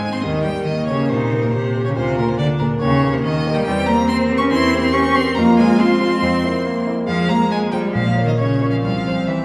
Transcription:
Already playing: G#2 G#3 C4 D#4 G#4 G#5
0.02 C4 D#4 G#4
0.12 C4 C6
0.21 D#2 D#3 G3 D#5
0.43 G3 A#3 G4 G5
0.47 A#4
0.65 D#3 A#3 D#5
0.86 C#3 C#5
0.91 A#3 G4 A#4
1.09 A#2 C3 D#4 C5
1.33 A#3 G4 A#4
1.42 A#2 A#4
1.51 C3 C5
1.55 G4
1.76 A#3 G4 A#4
1.84 C#3 C#5
1.96 D2 C3 F4 C5
2.17 A#2 A#3 G#4 A#4
2.28 C3 C5
2.38 D3 D4 D5
2.59 A#2 A#3 G#4 A#4
2.79 D#2 C#3 C#5
2.83 A#3
3.03 A#3 G4 A#4
3.13 C3 C5
3.23 D#3 D#5
3.46 A#3 G4 A#4
3.55 G3 G5
3.64 E2 G3 C4 G5
3.86 A#3 G4 C5 A#5
4.09 C4 C6
4.31 A#3 G4 C5
4.38 C#4 C#6
4.51 E2 C4 E4 C6
4.73 A#3 G4 C5
4.80 C4 C6
4.93 C#4 G4 C#6
5.15 A#3 C4 G4 C5 C6
5.35 F2 A#3 F4 A#5
5.57 G#3 F4 C5 G#5
5.79 C4 C6
6.01 G#3 F4 C5
6.22 F2 C4
6.43 A#3 E4 C5
6.66 A#3
6.87 A#3 E4 C5
7.08 F2 F3 G#3 F5
7.28 G#3 A#3 F4 C5 A#5
7.51 G#3 G#5
7.72 G3 G#3 F4 C5 G5
7.92 A#1 F3 A#3 F5
8.15 A#3 F4 C#5
8.25 D#3 D#5
8.37 C#3 C#4 C#5
8.60 A#3 F4 C#5
8.70 F3 F5
8.82 C2 F3 C4 F5
9.07 G3 C4 C5
9.28 E3 E5

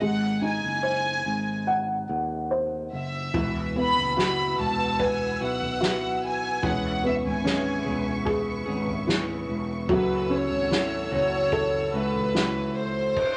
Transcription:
0.01 G#1 G#3 F#5
0.42 D#4 G#5
0.64 F#1
0.83 C5
1.26 G#1
1.67 F#5
2.09 D#2
2.51 C5
2.93 F#1 E5
3.34 E1 E3 B3 E4 F#4 B4 F#5 E6, kick, floor tom
3.76 B3 B5
3.97 F#1, floor tom
4.17 E3 B3 E4 F#4 B5, snare
4.58 E1 B3 E4 F#4 A5, floor tom
4.99 B4 G#5, kick, floor tom
5.41 B1 B3 E4 F#4 F#5
5.61 floor tom
5.81 E3 B3 E4 F#4, snare
6.26 G#5
6.62 E1 E3 B3 C#4 G#4 B4 E5 F#5 C#6, kick, floor tom
7.04 B3 E5
7.25 G#1 G#5, floor tom
7.44 E3 B3 C#4 G#4, snare
7.85 E1 B3 C#4 G#4, floor tom
8.25 G#4, kick, floor tom
8.66 G#1 B3 C#4 G#4
8.87 floor tom
9.07 E3 B3 C#4 E4 G#4, snare
9.49 E1
9.88 F#1 F#2 C#3 E3 F#3 A3 C#4 F#4 A4 B4 F#5 E6, kick, floor tom
10.30 C#4 C#5
10.50 G#1, floor tom
10.70 E3 A3 C#4 E4 F#4, snare
11.11 F#1 E3 A3 C#4 F#4 C#5, floor tom
11.52 A4, kick, floor tom
11.93 C#2 E3 A3 C#4 F#4 B4
12.13 floor tom
12.34 E3 A3 C#4 E4 F#4, snare
12.78 C5
13.17 kick, crash

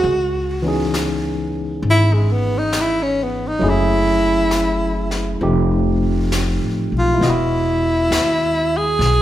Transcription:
Already playing: F#4 G#4
0.04 C#2, brush sweep
0.62 E3 B3 C#4 D#4
0.68 G#4
0.94 snare, hi-hat pedal
1.82 G#1, brush sweep
1.90 E4
2.14 G#3
2.32 B3
2.58 D#4
2.73 snare, hi-hat pedal
2.81 E4
3.03 C#4
3.23 B3
3.48 D#4
3.59 F#1 F#3 A3 C#4 E4, brush sweep
3.64 G#4
3.69 E4
4.51 snare, hi-hat pedal
5.11 snare
5.41 F1 F3 A3 C4 D#4 G4, brush sweep
6.32 snare, hi-hat pedal
6.61 A1
6.92 B1
6.98 F4
7.14 G#3 E4
7.20 E1 B3 D#5, brush sweep, snare
7.26 F#4
7.30 E4
8.10 D#2, snare, hi-hat pedal
8.77 G#4
8.99 B1, brush sweep, snare

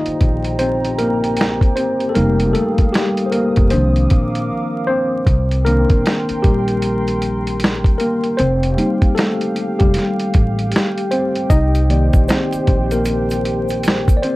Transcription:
Already playing: D#3 A#3 D#4 F4 G4 C5 D5 D#5 F5 G5 A#5
0.06 muted upright bass stroke, closed hi-hat
0.21 A#1, kick, closed hi-hat
0.44 closed hi-hat
0.59 C4 C5, closed hi-hat
0.85 closed hi-hat
0.98 A#3 A#4, closed hi-hat
1.24 closed hi-hat
1.37 closed hi-hat
1.41 snare
1.61 kick, closed hi-hat
1.76 C4 C5, closed hi-hat
2.00 closed hi-hat
2.09 A4
2.15 F1 G3 A#3 D#4 A#4 F5 D#6, closed hi-hat
2.40 closed hi-hat
2.53 A3 A4, closed hi-hat
2.78 kick, closed hi-hat
2.92 G3 G4, snare, closed hi-hat
3.17 closed hi-hat
3.26 C5
3.31 A#3 A#4, closed hi-hat
3.56 F1, kick, closed hi-hat
3.70 C2 D#3 F3 A#3 C4 D4 A#4 C5 F5 D6, closed hi-hat
3.96 closed hi-hat
4.10 A#1, kick, closed hi-hat
4.35 closed hi-hat
4.87 C4 C5
5.27 C2 A#4 G5 C6, kick, closed hi-hat
5.51 closed hi-hat
5.65 D#3 A#3 D4 A#4, closed hi-hat
5.90 A#1, kick, closed hi-hat
6.06 snare, closed hi-hat
6.29 muted upright bass stroke, closed hi-hat
6.42 A#1 G3 G4, kick, closed hi-hat
6.68 closed hi-hat
6.82 closed hi-hat
7.08 closed hi-hat
7.22 closed hi-hat
7.47 closed hi-hat
7.60 closed hi-hat
7.64 snare
7.84 kick, closed hi-hat
7.98 A#3 A#4, closed hi-hat
8.24 closed hi-hat
8.37 F1 C4 G4 C5 F5 G5, closed hi-hat
8.63 closed hi-hat
8.77 G3 A#3 D#4, closed hi-hat
9.02 kick, closed hi-hat
9.15 A3 A4, snare, closed hi-hat
9.41 closed hi-hat
9.56 closed hi-hat
9.79 F1 G3 G4, kick, closed hi-hat
9.94 snare, closed hi-hat
10.19 closed hi-hat
10.34 A1, kick, closed hi-hat
10.59 closed hi-hat
10.72 closed hi-hat
10.76 snare
10.98 closed hi-hat
11.11 C4 C5, closed hi-hat
11.35 closed hi-hat
11.50 C2 D#4 C5 D#5, kick, closed hi-hat, shaker
11.75 closed hi-hat, shaker
11.89 D#3 A#3 D5, closed hi-hat
12.13 A#1, kick, closed hi-hat, shaker
12.28 C4 C5, snare, closed hi-hat, shaker
12.53 muted upright bass stroke, closed hi-hat, shaker
12.67 A#1, kick, closed hi-hat
12.91 A#3 A#4, closed hi-hat, shaker
13.05 closed hi-hat, shaker
13.30 closed hi-hat, shaker
13.45 closed hi-hat
13.69 closed hi-hat, shaker
13.83 closed hi-hat, shaker
13.88 snare
14.08 kick, closed hi-hat, shaker
14.17 D5
14.22 C4 C5, closed hi-hat

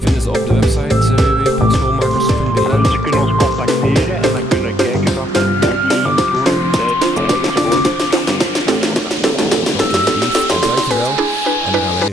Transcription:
Already playing: A1 C3 A3 G4 A4 C5, riser
0.07 kick, snare, closed hi-hat
0.34 G4 A4 C5, open hi-hat
0.50 A1
0.62 G4 A4 B4, kick, snare, closed hi-hat
0.90 A1 G4 A4 C5 E6, open hi-hat
1.18 G4 A4 B4, kick, snare, closed hi-hat
1.46 G4 A4 C5, open hi-hat
1.60 A1 D6
1.73 G4 A4 C5, kick, snare, closed hi-hat
2.01 G4 A4 C5 C6, open hi-hat
2.29 A1 G4 A4 D5, kick, snare, closed hi-hat
2.57 G4 A4 C5, open hi-hat
2.72 A1 D6
2.84 G4 A4 C5, kick, snare, closed hi-hat
3.12 A1 G4 A4 C5 C6, open hi-hat
3.40 G4 A4 C5, kick, snare, closed hi-hat
3.68 G4 A4 B4, snare, open hi-hat
3.83 A1
3.96 G4 A4 C5, kick, snare, closed hi-hat
4.23 G4 A4 C5, snare, open hi-hat
4.51 G1 G3 F4 G4 C5, kick, snare, closed hi-hat
4.79 F4 G4 C5, snare, open hi-hat
4.94 G1
5.07 F4 G4 C5, kick, snare, closed hi-hat, tambourine
5.35 G1 F4 G4 C5 F6, snare, open hi-hat
5.62 F4 G4 D5, kick, snare, closed hi-hat
5.90 F4 G4 D5, snare, open hi-hat
6.05 G1 D6
6.18 F4 G4 C5, kick, snare, closed hi-hat, tambourine
6.46 F1 D3 C4 D4 F4 C5 C6, snare, open hi-hat
6.74 kick, snare, closed hi-hat, shaker
6.89 shaker
7.01 D4 F4 C5, snare, open hi-hat, shaker
7.16 F1 D6, shaker
7.29 D4 F4 C5, kick, snare, closed hi-hat, tambourine, shaker
7.44 snare, shaker
7.57 F1 D4 F4 D5 D6, snare, open hi-hat, shaker
7.72 snare, shaker
7.85 D4 F4 C5, kick, snare, closed hi-hat, shaker
8.00 snare, shaker
8.12 D4 F4 C5, snare, open hi-hat, shaker
8.27 G1, snare, shaker
8.40 D4 F4 C5, kick, snare, closed hi-hat, tambourine, shaker
8.55 snare, shaker
8.68 A1 C3 A3 C4 G4 A4, snare, open hi-hat, shaker
8.83 snare, shaker
8.96 kick, snare, closed hi-hat, shaker
9.11 snare, shaker
9.24 C4 G4 A4, snare, open hi-hat, shaker
9.38 A1, snare, shaker
9.51 C4 G4 A4, kick, snare, closed hi-hat, tambourine, shaker
9.66 snare, shaker
9.79 A1 C4 G4 A4 E6, snare, open hi-hat, shaker
9.94 snare, shaker
10.07 C4 G4 A4, kick, snare, closed hi-hat, shaker
10.22 snare, shaker
10.35 C4 G4 A4, snare, open hi-hat, shaker
10.50 A1 C6, snare, shaker
10.62 C4 G4 A4, snare, closed hi-hat, tambourine, shaker
10.77 snare, shaker
10.90 C4 G4 B4 G#5, open hi-hat, shaker
11.05 shaker
11.18 D3 G#3 D4 E4 G#4
11.46 D4 E4 B4
11.74 D4 E4 B4
12.01 D4 E4 B4

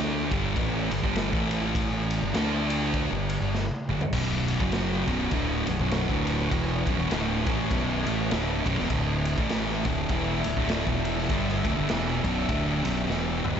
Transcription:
Already playing: D2 D3 A3 D4
0.32 G1 G2 D3 G3, kick, ride
0.56 A1 A2 E3 A3, kick, ride
0.91 G1 G2 D3, ride
1.03 G1 G2 D3 G3, kick
1.16 snare, ride
1.33 A1 A2 E3 A3, kick
1.51 ride
1.75 kick, ride
2.10 ride
2.22 G1 G2 D3
2.34 D2 D3 A3 D4, snare, ride
2.70 ride
2.94 kick, ride
3.11 G1 G2 D3
3.29 ride
3.41 G1 G2 D3
3.55 snare
3.71 high tom
3.89 G1 G2 D3, mid tom
4.01 muted distorted electric guitar stroke, floor tom
4.13 B0 B1 F#2 B2 B3 F#4 C#5, kick, crash
4.48 ride
4.60 F#1 F#2 C#3 F#3, kick
4.72 snare, ride
4.91 snare
5.07 B0 B1 F#2 B2, kick, ride
5.31 D1 D2 A2 D3, kick, ride
5.67 B0 B1 F#2, ride
5.79 B0 B1 F#2 B2, kick
5.91 snare, ride
6.09 D1 D2 A2 D3, kick
6.27 ride
6.51 E1 E2 B2 E3 E4, kick, ride
6.86 B0 B1 F#2, kick, ride
6.99 E1 E2 B2
7.11 D1 D2 A2 D3, snare, ride
7.46 A1 A2 E3 A3, kick, ride
7.71 B0 B1 F#2 B2, kick, ride
8.06 A1 A2 E3 A3, ride
8.30 D1 D2 A2 D3, snare, ride
8.66 B0 B1 F#2, kick, ride
8.79 E1 E2 B2, snare
8.90 D1 D2 A2 D3 D4 A4 E5, kick, ride
9.25 ride
9.38 A1 A2 E3 A3, kick
9.49 snare, ride
9.69 snare
9.85 D1 D2 A2 D3, kick, ride
10.09 E1 E2 B2 E3, kick, ride
10.44 D1 D2 A2, ride
10.57 D1 D2 A2 D3, kick
10.69 snare, ride
10.87 E1 E2 B2 E3, kick
11.05 ride
11.18 snare
11.29 G1 G2 D3 G3 G4, kick, ride
11.49 snare
11.65 D1 D2 A2, kick, ride
11.77 G1 G2 D3
11.89 E1 E2 B2 E3, snare, ride
12.08 snare
12.24 B0 B1 F#2 B2, kick, ride
12.49 D1 D2 A2 D3, kick, ride
12.84 B0 B1 F#2 B2, ride
13.09 E1 E2 B2 E3, snare
13.44 D1 D2 A2, mid tom

